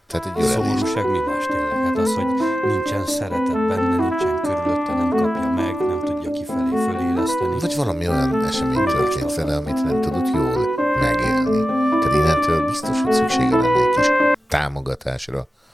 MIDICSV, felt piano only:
0, 0, Header, 1, 2, 480
1, 0, Start_track
1, 0, Tempo, 453858
1, 380, Time_signature, 7, 3, 24, 8
1, 15171, End_track
2, 0, Start_track
2, 0, Title_t, "Felt piano"
2, 0, Program_c, 0, 0
2, 378, Note_on_c, 0, 57, 64
2, 510, Note_off_c, 0, 57, 0
2, 620, Note_on_c, 0, 60, 50
2, 752, Note_off_c, 0, 60, 0
2, 860, Note_on_c, 0, 64, 59
2, 992, Note_off_c, 0, 64, 0
2, 1101, Note_on_c, 0, 66, 55
2, 1234, Note_off_c, 0, 66, 0
2, 1339, Note_on_c, 0, 62, 53
2, 1471, Note_off_c, 0, 62, 0
2, 1580, Note_on_c, 0, 62, 58
2, 1711, Note_off_c, 0, 62, 0
2, 1817, Note_on_c, 0, 60, 53
2, 1950, Note_off_c, 0, 60, 0
2, 2062, Note_on_c, 0, 57, 63
2, 2193, Note_off_c, 0, 57, 0
2, 2300, Note_on_c, 0, 60, 57
2, 2431, Note_off_c, 0, 60, 0
2, 2540, Note_on_c, 0, 64, 62
2, 2670, Note_off_c, 0, 64, 0
2, 2783, Note_on_c, 0, 66, 57
2, 2913, Note_off_c, 0, 66, 0
2, 3019, Note_on_c, 0, 62, 56
2, 3150, Note_off_c, 0, 62, 0
2, 3256, Note_on_c, 0, 62, 64
2, 3387, Note_off_c, 0, 62, 0
2, 3498, Note_on_c, 0, 60, 56
2, 3628, Note_off_c, 0, 60, 0
2, 3731, Note_on_c, 0, 57, 69
2, 3863, Note_off_c, 0, 57, 0
2, 3978, Note_on_c, 0, 60, 53
2, 4107, Note_off_c, 0, 60, 0
2, 4215, Note_on_c, 0, 64, 65
2, 4345, Note_off_c, 0, 64, 0
2, 4450, Note_on_c, 0, 66, 59
2, 4581, Note_off_c, 0, 66, 0
2, 4690, Note_on_c, 0, 62, 62
2, 4820, Note_off_c, 0, 62, 0
2, 4927, Note_on_c, 0, 62, 66
2, 5058, Note_off_c, 0, 62, 0
2, 5168, Note_on_c, 0, 60, 59
2, 5299, Note_off_c, 0, 60, 0
2, 5412, Note_on_c, 0, 57, 72
2, 5542, Note_off_c, 0, 57, 0
2, 5659, Note_on_c, 0, 60, 54
2, 5788, Note_off_c, 0, 60, 0
2, 5897, Note_on_c, 0, 64, 60
2, 6027, Note_off_c, 0, 64, 0
2, 6137, Note_on_c, 0, 66, 60
2, 6268, Note_off_c, 0, 66, 0
2, 6377, Note_on_c, 0, 62, 57
2, 6509, Note_off_c, 0, 62, 0
2, 6623, Note_on_c, 0, 62, 56
2, 6754, Note_off_c, 0, 62, 0
2, 6864, Note_on_c, 0, 60, 56
2, 6996, Note_off_c, 0, 60, 0
2, 7101, Note_on_c, 0, 57, 63
2, 7235, Note_off_c, 0, 57, 0
2, 7351, Note_on_c, 0, 60, 54
2, 7482, Note_off_c, 0, 60, 0
2, 7589, Note_on_c, 0, 64, 63
2, 7721, Note_off_c, 0, 64, 0
2, 7831, Note_on_c, 0, 66, 52
2, 7963, Note_off_c, 0, 66, 0
2, 8071, Note_on_c, 0, 62, 57
2, 8202, Note_off_c, 0, 62, 0
2, 8311, Note_on_c, 0, 62, 54
2, 8442, Note_off_c, 0, 62, 0
2, 8546, Note_on_c, 0, 60, 58
2, 8678, Note_off_c, 0, 60, 0
2, 8787, Note_on_c, 0, 57, 65
2, 8918, Note_off_c, 0, 57, 0
2, 9030, Note_on_c, 0, 60, 53
2, 9160, Note_off_c, 0, 60, 0
2, 9265, Note_on_c, 0, 64, 64
2, 9396, Note_off_c, 0, 64, 0
2, 9504, Note_on_c, 0, 66, 58
2, 9634, Note_off_c, 0, 66, 0
2, 9743, Note_on_c, 0, 62, 59
2, 9873, Note_off_c, 0, 62, 0
2, 9983, Note_on_c, 0, 62, 57
2, 10113, Note_off_c, 0, 62, 0
2, 10220, Note_on_c, 0, 60, 55
2, 10350, Note_off_c, 0, 60, 0
2, 10461, Note_on_c, 0, 57, 68
2, 10589, Note_off_c, 0, 57, 0
2, 10696, Note_on_c, 0, 60, 57
2, 10824, Note_off_c, 0, 60, 0
2, 10932, Note_on_c, 0, 64, 62
2, 11060, Note_off_c, 0, 64, 0
2, 11168, Note_on_c, 0, 66, 58
2, 11297, Note_off_c, 0, 66, 0
2, 11405, Note_on_c, 0, 62, 62
2, 11534, Note_off_c, 0, 62, 0
2, 11643, Note_on_c, 0, 62, 60
2, 11772, Note_off_c, 0, 62, 0
2, 11883, Note_on_c, 0, 60, 62
2, 12011, Note_off_c, 0, 60, 0
2, 12123, Note_on_c, 0, 57, 69
2, 12251, Note_off_c, 0, 57, 0
2, 12362, Note_on_c, 0, 60, 57
2, 12490, Note_off_c, 0, 60, 0
2, 12607, Note_on_c, 0, 64, 63
2, 12734, Note_off_c, 0, 64, 0
2, 12841, Note_on_c, 0, 66, 59
2, 12970, Note_off_c, 0, 66, 0
2, 13081, Note_on_c, 0, 62, 58
2, 13211, Note_off_c, 0, 62, 0
2, 13322, Note_on_c, 0, 62, 56
2, 13454, Note_off_c, 0, 62, 0
2, 13572, Note_on_c, 0, 60, 57
2, 13703, Note_off_c, 0, 60, 0
2, 13820, Note_on_c, 0, 57, 74
2, 13949, Note_off_c, 0, 57, 0
2, 14066, Note_on_c, 0, 60, 61
2, 14193, Note_off_c, 0, 60, 0
2, 14305, Note_on_c, 0, 64, 74
2, 14432, Note_off_c, 0, 64, 0
2, 14543, Note_on_c, 0, 66, 68
2, 14671, Note_off_c, 0, 66, 0
2, 14781, Note_on_c, 0, 62, 69
2, 14909, Note_off_c, 0, 62, 0
2, 15017, Note_on_c, 0, 62, 72
2, 15145, Note_off_c, 0, 62, 0
2, 15171, End_track
0, 0, End_of_file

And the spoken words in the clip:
Tehát egy ölelés. Szomorúság mi más tényleg? Hát az, hogy nincsen szeretet benne, nincsen körülötte, nem kapja meg, nem tudja kifelé föléleszteni. Vagy valami olyan esemény Mi történt vele, amit nem tudott jól megélni. Tehát innentől biztos, hogy szüksége lenne egy kis támogatásra,